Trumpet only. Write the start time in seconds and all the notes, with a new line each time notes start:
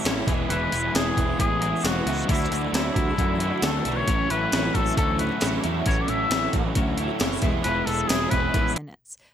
0.50 B4
0.95 G#4
1.40 G#4
1.84 F#4
2.29 E4
2.74 E4
3.63 A4
3.96 C#5
4.31 B4
4.75 A4
4.97 A4
5.19 B4
5.86 C#5
6.01 D5
6.09 E5
7.64 B4
7.86 A4
8.08 G#4
8.30 B4